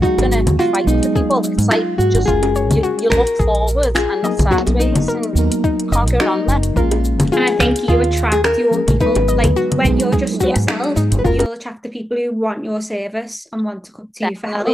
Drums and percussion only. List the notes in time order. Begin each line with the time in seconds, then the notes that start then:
0.03 kick, shaker
0.18 closed hi-hat, high bongo
0.32 shaker
0.47 closed hi-hat, low conga, shaker
0.60 shaker
0.75 closed hi-hat
0.88 shaker
1.03 closed hi-hat, shaker
1.16 kick, shaker
1.31 closed hi-hat
1.44 shaker
1.59 closed hi-hat, shaker
1.71 finger snap, high bongo, shaker
2.00 shaker
2.15 closed hi-hat, shaker
2.28 kick, shaker
2.43 closed hi-hat, high bongo
2.56 shaker
2.71 closed hi-hat, low conga, shaker
2.84 shaker
2.99 closed hi-hat
3.11 finger snap, kick, high bongo, shaker
3.27 closed hi-hat, shaker
3.40 kick, shaker
3.55 closed hi-hat
3.68 shaker
3.83 closed hi-hat, shaker
3.95 finger snap, high bongo, shaker
4.24 shaker
4.39 closed hi-hat, low conga, shaker
4.52 kick, shaker
4.67 closed hi-hat, high bongo
4.80 shaker
4.96 closed hi-hat, low conga, shaker
5.09 shaker
5.23 closed hi-hat
5.36 shaker
5.52 closed hi-hat, shaker
5.64 kick, shaker
5.80 closed hi-hat
5.93 shaker
6.08 closed hi-hat, shaker
6.20 finger snap, high bongo, shaker
6.49 shaker
6.63 closed hi-hat, shaker
6.76 kick, shaker
6.91 closed hi-hat, high bongo
7.05 shaker
7.20 closed hi-hat, low conga, shaker
7.33 shaker
7.48 closed hi-hat
7.60 finger snap, kick, high bongo, shaker
7.76 closed hi-hat, shaker
7.88 kick, shaker
8.04 closed hi-hat
8.17 shaker
8.32 closed hi-hat, shaker
8.44 finger snap, high bongo, shaker
8.73 shaker
8.88 closed hi-hat, low conga, shaker
9.00 kick, shaker
9.15 closed hi-hat, high bongo
9.28 shaker
9.44 closed hi-hat, low conga, shaker
9.57 shaker
9.72 closed hi-hat, low conga
9.85 kick, shaker
10.00 closed hi-hat, shaker
10.13 kick, shaker
10.27 closed hi-hat
10.40 kick, shaker
10.56 closed hi-hat, shaker
10.68 finger snap, high bongo, shaker
10.84 closed hi-hat
10.97 shaker
11.12 closed hi-hat, shaker
11.25 kick, shaker
11.39 closed hi-hat, high bongo